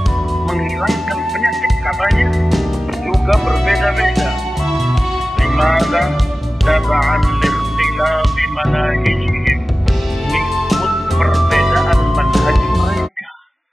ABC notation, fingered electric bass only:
X:1
M:4/4
L:1/16
Q:"Swing 16ths" 1/4=73
K:Bm
V:1 name="Fingered electric bass" clef=bass
E,,8 z2 E,,2 =C,,2 z C,, | B,,,4- B,,, z D,, B,, z2 B,,,2 z D,, z _B,,, | A,,,8 z2 A,,,2 F,,,2 z F,,, | =F,,,6 E,,,2 ^F,,,2 A,,,2 B,,,2 =F,,2 |]